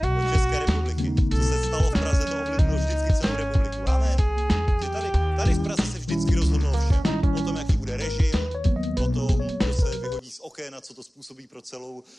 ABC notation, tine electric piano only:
X:1
M:4/4
L:1/8
Q:"Swing 16ths" 1/4=94
K:G#m
V:1 name="Tine electric piano"
z3 [C,=A,B,CD] z4 | [C,^E,^B,D] z6 z | z [D,=G,CE] z [D,G,CE] z2 [D,G,CE] z | z A (3B c d (3B G c (3B A B |]
V:2 name="Tine electric piano"
z8 | z8 | z8 | z3 [F,A,B,]3 z2 |]